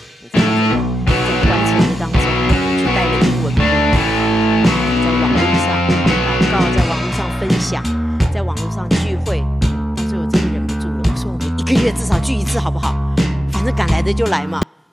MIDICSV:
0, 0, Header, 1, 4, 480
1, 0, Start_track
1, 0, Tempo, 712589
1, 730, Time_signature, 4, 2, 24, 8
1, 9855, End_track
2, 0, Start_track
2, 0, Title_t, "Distorted electric guitar"
2, 0, Program_c, 0, 30
2, 230, Note_on_c, 0, 57, 82
2, 233, Note_on_c, 0, 64, 88
2, 237, Note_on_c, 0, 69, 87
2, 473, Note_off_c, 0, 57, 0
2, 474, Note_off_c, 0, 64, 0
2, 476, Note_off_c, 0, 69, 0
2, 478, Note_on_c, 0, 47, 59
2, 479, Note_on_c, 0, 54, 73
2, 676, Note_off_c, 0, 47, 0
2, 676, Note_off_c, 0, 54, 0
2, 719, Note_on_c, 0, 47, 102
2, 723, Note_on_c, 0, 54, 109
2, 726, Note_on_c, 0, 59, 111
2, 957, Note_off_c, 0, 47, 0
2, 958, Note_off_c, 0, 54, 0
2, 960, Note_off_c, 0, 59, 0
2, 961, Note_on_c, 0, 52, 95
2, 963, Note_on_c, 0, 45, 84
2, 969, Note_on_c, 0, 57, 110
2, 1197, Note_off_c, 0, 52, 0
2, 1199, Note_off_c, 0, 45, 0
2, 1201, Note_off_c, 0, 57, 0
2, 1212, Note_on_c, 0, 47, 61
2, 1212, Note_on_c, 0, 54, 71
2, 1402, Note_off_c, 0, 47, 0
2, 1402, Note_off_c, 0, 54, 0
2, 1445, Note_on_c, 0, 47, 101
2, 1447, Note_on_c, 0, 54, 104
2, 1449, Note_on_c, 0, 59, 103
2, 1676, Note_off_c, 0, 54, 0
2, 1679, Note_off_c, 0, 47, 0
2, 1681, Note_off_c, 0, 59, 0
2, 1684, Note_on_c, 0, 54, 85
2, 1685, Note_on_c, 0, 61, 105
2, 1688, Note_on_c, 0, 66, 107
2, 1918, Note_off_c, 0, 54, 0
2, 1919, Note_off_c, 0, 61, 0
2, 1920, Note_off_c, 0, 66, 0
2, 1930, Note_on_c, 0, 47, 92
2, 1931, Note_on_c, 0, 59, 95
2, 1933, Note_on_c, 0, 54, 96
2, 2161, Note_off_c, 0, 47, 0
2, 2161, Note_off_c, 0, 59, 0
2, 2162, Note_off_c, 0, 54, 0
2, 2174, Note_on_c, 0, 47, 62
2, 2177, Note_on_c, 0, 54, 61
2, 2362, Note_off_c, 0, 47, 0
2, 2363, Note_off_c, 0, 54, 0
2, 2420, Note_on_c, 0, 50, 90
2, 2423, Note_on_c, 0, 57, 91
2, 2424, Note_on_c, 0, 62, 102
2, 2645, Note_off_c, 0, 50, 0
2, 2647, Note_off_c, 0, 57, 0
2, 2647, Note_off_c, 0, 62, 0
2, 2661, Note_on_c, 0, 45, 96
2, 2668, Note_on_c, 0, 52, 99
2, 2669, Note_on_c, 0, 57, 112
2, 3125, Note_off_c, 0, 45, 0
2, 3129, Note_off_c, 0, 52, 0
2, 3129, Note_off_c, 0, 57, 0
2, 3135, Note_on_c, 0, 47, 90
2, 3135, Note_on_c, 0, 54, 98
2, 3138, Note_on_c, 0, 59, 104
2, 3602, Note_off_c, 0, 47, 0
2, 3602, Note_off_c, 0, 54, 0
2, 3604, Note_off_c, 0, 59, 0
2, 3606, Note_on_c, 0, 53, 87
2, 3608, Note_on_c, 0, 60, 93
2, 3612, Note_on_c, 0, 65, 98
2, 4077, Note_off_c, 0, 53, 0
2, 4078, Note_off_c, 0, 60, 0
2, 4081, Note_off_c, 0, 65, 0
2, 4084, Note_on_c, 0, 47, 80
2, 4085, Note_on_c, 0, 54, 74
2, 4088, Note_on_c, 0, 59, 97
2, 4557, Note_off_c, 0, 47, 0
2, 4557, Note_off_c, 0, 54, 0
2, 4558, Note_off_c, 0, 59, 0
2, 9855, End_track
3, 0, Start_track
3, 0, Title_t, "Picked electric bass"
3, 0, Program_c, 1, 34
3, 240, Note_on_c, 1, 45, 97
3, 468, Note_off_c, 1, 45, 0
3, 479, Note_on_c, 1, 35, 82
3, 707, Note_off_c, 1, 35, 0
3, 724, Note_on_c, 1, 35, 87
3, 949, Note_off_c, 1, 35, 0
3, 960, Note_on_c, 1, 33, 95
3, 1187, Note_off_c, 1, 33, 0
3, 1201, Note_on_c, 1, 35, 78
3, 1427, Note_off_c, 1, 35, 0
3, 1444, Note_on_c, 1, 35, 104
3, 1669, Note_off_c, 1, 35, 0
3, 1677, Note_on_c, 1, 42, 85
3, 1905, Note_off_c, 1, 42, 0
3, 1921, Note_on_c, 1, 35, 88
3, 2147, Note_off_c, 1, 35, 0
3, 2166, Note_on_c, 1, 35, 84
3, 2389, Note_off_c, 1, 35, 0
3, 2402, Note_on_c, 1, 38, 99
3, 2627, Note_off_c, 1, 38, 0
3, 2644, Note_on_c, 1, 33, 90
3, 3097, Note_off_c, 1, 33, 0
3, 3123, Note_on_c, 1, 35, 87
3, 3576, Note_off_c, 1, 35, 0
3, 3597, Note_on_c, 1, 41, 92
3, 4053, Note_off_c, 1, 41, 0
3, 4071, Note_on_c, 1, 35, 96
3, 4560, Note_off_c, 1, 35, 0
3, 4563, Note_on_c, 1, 35, 76
3, 4772, Note_off_c, 1, 35, 0
3, 4795, Note_on_c, 1, 35, 82
3, 5007, Note_off_c, 1, 35, 0
3, 5040, Note_on_c, 1, 35, 84
3, 5251, Note_off_c, 1, 35, 0
3, 5282, Note_on_c, 1, 39, 89
3, 5492, Note_off_c, 1, 39, 0
3, 5522, Note_on_c, 1, 28, 86
3, 5732, Note_off_c, 1, 28, 0
3, 5762, Note_on_c, 1, 33, 74
3, 5972, Note_off_c, 1, 33, 0
3, 6000, Note_on_c, 1, 28, 93
3, 6211, Note_off_c, 1, 28, 0
3, 6243, Note_on_c, 1, 37, 87
3, 6452, Note_off_c, 1, 37, 0
3, 6475, Note_on_c, 1, 38, 87
3, 6688, Note_off_c, 1, 38, 0
3, 6720, Note_on_c, 1, 38, 89
3, 6931, Note_off_c, 1, 38, 0
3, 6959, Note_on_c, 1, 38, 85
3, 7171, Note_off_c, 1, 38, 0
3, 7198, Note_on_c, 1, 38, 85
3, 7437, Note_on_c, 1, 35, 79
3, 7447, Note_off_c, 1, 38, 0
3, 7650, Note_off_c, 1, 35, 0
3, 7678, Note_on_c, 1, 40, 72
3, 7891, Note_off_c, 1, 40, 0
3, 7922, Note_on_c, 1, 35, 87
3, 8133, Note_off_c, 1, 35, 0
3, 8161, Note_on_c, 1, 37, 83
3, 8372, Note_off_c, 1, 37, 0
3, 8395, Note_on_c, 1, 37, 85
3, 8609, Note_off_c, 1, 37, 0
3, 8641, Note_on_c, 1, 37, 90
3, 8853, Note_off_c, 1, 37, 0
3, 8875, Note_on_c, 1, 37, 84
3, 9090, Note_off_c, 1, 37, 0
3, 9121, Note_on_c, 1, 37, 89
3, 9333, Note_off_c, 1, 37, 0
3, 9353, Note_on_c, 1, 37, 82
3, 9569, Note_off_c, 1, 37, 0
3, 9606, Note_on_c, 1, 42, 79
3, 9816, Note_off_c, 1, 42, 0
3, 9855, End_track
4, 0, Start_track
4, 0, Title_t, "Drums"
4, 245, Note_on_c, 9, 46, 54
4, 247, Note_on_c, 9, 38, 117
4, 313, Note_off_c, 9, 46, 0
4, 315, Note_off_c, 9, 38, 0
4, 725, Note_on_c, 9, 36, 104
4, 725, Note_on_c, 9, 46, 60
4, 792, Note_off_c, 9, 36, 0
4, 793, Note_off_c, 9, 46, 0
4, 965, Note_on_c, 9, 36, 102
4, 1033, Note_off_c, 9, 36, 0
4, 1206, Note_on_c, 9, 46, 59
4, 1208, Note_on_c, 9, 38, 99
4, 1273, Note_off_c, 9, 46, 0
4, 1275, Note_off_c, 9, 38, 0
4, 1445, Note_on_c, 9, 36, 106
4, 1513, Note_off_c, 9, 36, 0
4, 1678, Note_on_c, 9, 46, 58
4, 1683, Note_on_c, 9, 36, 115
4, 1746, Note_off_c, 9, 46, 0
4, 1751, Note_off_c, 9, 36, 0
4, 2165, Note_on_c, 9, 46, 63
4, 2167, Note_on_c, 9, 38, 119
4, 2232, Note_off_c, 9, 46, 0
4, 2234, Note_off_c, 9, 38, 0
4, 2405, Note_on_c, 9, 36, 93
4, 2473, Note_off_c, 9, 36, 0
4, 2647, Note_on_c, 9, 36, 107
4, 2648, Note_on_c, 9, 46, 60
4, 2715, Note_off_c, 9, 36, 0
4, 2715, Note_off_c, 9, 46, 0
4, 3129, Note_on_c, 9, 46, 57
4, 3131, Note_on_c, 9, 38, 109
4, 3196, Note_off_c, 9, 46, 0
4, 3198, Note_off_c, 9, 38, 0
4, 3612, Note_on_c, 9, 38, 61
4, 3680, Note_off_c, 9, 38, 0
4, 3725, Note_on_c, 9, 38, 61
4, 3792, Note_off_c, 9, 38, 0
4, 3965, Note_on_c, 9, 38, 78
4, 4033, Note_off_c, 9, 38, 0
4, 4082, Note_on_c, 9, 38, 87
4, 4150, Note_off_c, 9, 38, 0
4, 4316, Note_on_c, 9, 38, 94
4, 4383, Note_off_c, 9, 38, 0
4, 4441, Note_on_c, 9, 38, 88
4, 4508, Note_off_c, 9, 38, 0
4, 4566, Note_on_c, 9, 36, 109
4, 4568, Note_on_c, 9, 49, 93
4, 4633, Note_off_c, 9, 36, 0
4, 4635, Note_off_c, 9, 49, 0
4, 4808, Note_on_c, 9, 42, 54
4, 4875, Note_off_c, 9, 42, 0
4, 5051, Note_on_c, 9, 42, 81
4, 5053, Note_on_c, 9, 38, 96
4, 5119, Note_off_c, 9, 42, 0
4, 5121, Note_off_c, 9, 38, 0
4, 5286, Note_on_c, 9, 42, 60
4, 5354, Note_off_c, 9, 42, 0
4, 5525, Note_on_c, 9, 36, 114
4, 5528, Note_on_c, 9, 42, 87
4, 5593, Note_off_c, 9, 36, 0
4, 5595, Note_off_c, 9, 42, 0
4, 5771, Note_on_c, 9, 42, 61
4, 5838, Note_off_c, 9, 42, 0
4, 6001, Note_on_c, 9, 42, 82
4, 6003, Note_on_c, 9, 38, 108
4, 6068, Note_off_c, 9, 42, 0
4, 6070, Note_off_c, 9, 38, 0
4, 6237, Note_on_c, 9, 42, 59
4, 6304, Note_off_c, 9, 42, 0
4, 6480, Note_on_c, 9, 42, 82
4, 6482, Note_on_c, 9, 36, 103
4, 6548, Note_off_c, 9, 42, 0
4, 6549, Note_off_c, 9, 36, 0
4, 6718, Note_on_c, 9, 42, 59
4, 6786, Note_off_c, 9, 42, 0
4, 6962, Note_on_c, 9, 42, 77
4, 6964, Note_on_c, 9, 38, 101
4, 7030, Note_off_c, 9, 42, 0
4, 7032, Note_off_c, 9, 38, 0
4, 7199, Note_on_c, 9, 42, 59
4, 7266, Note_off_c, 9, 42, 0
4, 7439, Note_on_c, 9, 42, 76
4, 7442, Note_on_c, 9, 36, 106
4, 7506, Note_off_c, 9, 42, 0
4, 7509, Note_off_c, 9, 36, 0
4, 7684, Note_on_c, 9, 42, 54
4, 7751, Note_off_c, 9, 42, 0
4, 7917, Note_on_c, 9, 42, 79
4, 7919, Note_on_c, 9, 38, 111
4, 7984, Note_off_c, 9, 42, 0
4, 7986, Note_off_c, 9, 38, 0
4, 8165, Note_on_c, 9, 36, 94
4, 8168, Note_on_c, 9, 42, 54
4, 8232, Note_off_c, 9, 36, 0
4, 8235, Note_off_c, 9, 42, 0
4, 8407, Note_on_c, 9, 42, 70
4, 8475, Note_off_c, 9, 42, 0
4, 8642, Note_on_c, 9, 42, 58
4, 8710, Note_off_c, 9, 42, 0
4, 8874, Note_on_c, 9, 42, 82
4, 8876, Note_on_c, 9, 38, 100
4, 8942, Note_off_c, 9, 42, 0
4, 8944, Note_off_c, 9, 38, 0
4, 9113, Note_on_c, 9, 42, 61
4, 9180, Note_off_c, 9, 42, 0
4, 9350, Note_on_c, 9, 42, 82
4, 9360, Note_on_c, 9, 36, 101
4, 9418, Note_off_c, 9, 42, 0
4, 9427, Note_off_c, 9, 36, 0
4, 9604, Note_on_c, 9, 42, 58
4, 9672, Note_off_c, 9, 42, 0
4, 9855, End_track
0, 0, End_of_file